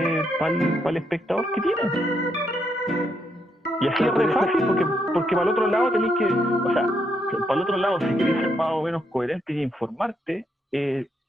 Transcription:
0.05 tonewheel organ D5
0.24 tonewheel organ C5
0.60 hollow-body jazz guitar D3 A3 C4 F4
1.38 tonewheel organ G4
1.77 tonewheel organ A#4
1.93 hollow-body jazz guitar G2 F3 B3 D4, tonewheel organ B4
2.34 tonewheel organ D5
2.48 tonewheel organ A#4
2.53 tonewheel organ B4
2.87 hollow-body jazz guitar G2 F3 B3 D4
3.65 tonewheel organ E4
4.03 tonewheel organ F#4
4.59 hollow-body jazz guitar C3 G3 A#3 E4
4.79 tonewheel organ G4
5.08 tonewheel organ D#4
5.16 tonewheel organ E4
5.35 tonewheel organ F#4
5.73 tonewheel organ F4
6.30 hollow-body jazz guitar C3 G3 A#3
6.88 tonewheel organ G4
8.00 hollow-body jazz guitar C3 G3 A#3 E4
8.19 hollow-body jazz guitar C3 G3 A#3 E4, tonewheel organ C5

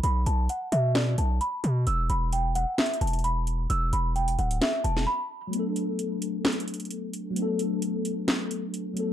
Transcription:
0.04 808-style bass B1, celesta B5, closed hi-hat
0.26 808-style bass B1, celesta A5, closed hi-hat
0.49 celesta F#5, closed hi-hat
0.72 808-style bass B2, celesta E5, closed hi-hat
0.95 celesta D5, snare, clap, closed hi-hat
1.18 808-style bass B1, celesta A5, closed hi-hat
1.41 celesta B5, closed hi-hat
1.64 808-style bass B2, closed hi-hat
1.87 808-style bass E1, celesta E6, closed hi-hat
2.10 808-style bass E1, celesta B5, closed hi-hat
2.33 celesta G5, closed hi-hat
2.55 celesta F#5, closed hi-hat
2.78 celesta E5, snare, clap, closed hi-hat
2.86 closed hi-hat
2.94 closed hi-hat
3.01 808-style bass E1, celesta A5, closed hi-hat
3.07 closed hi-hat
3.13 closed hi-hat
3.19 closed hi-hat
3.24 celesta B5, closed hi-hat
3.47 closed hi-hat
3.70 808-style bass E1, celesta E6, closed hi-hat
3.93 808-style bass E1, celesta B5, closed hi-hat
4.16 celesta G5, closed hi-hat
4.28 closed hi-hat
4.39 808-style bass D1, celesta F#5, closed hi-hat
4.51 closed hi-hat
4.62 celesta E5, snare, clap, closed hi-hat
4.84 808-style bass E1, celesta A5, closed hi-hat
4.97 snare
5.07 celesta B5
5.47 tine electric piano F#3 A3
5.53 tine electric piano B3 D4, closed hi-hat
5.59 tine electric piano A4
5.76 closed hi-hat
5.99 closed hi-hat
6.22 closed hi-hat
6.45 snare, clap, closed hi-hat
6.52 closed hi-hat
6.60 closed hi-hat
6.68 closed hi-hat
6.74 closed hi-hat
6.80 closed hi-hat
6.85 closed hi-hat
6.91 closed hi-hat
7.13 closed hi-hat
7.30 tine electric piano F#3 A3
7.36 tine electric piano B3 D4, closed hi-hat
7.42 tine electric piano A4
7.59 closed hi-hat
7.82 closed hi-hat
8.05 closed hi-hat
8.28 snare, clap, closed hi-hat
8.51 closed hi-hat
8.74 closed hi-hat
8.93 tine electric piano F#3 A3 B3, closed hi-hat
8.98 tine electric piano D4 A4

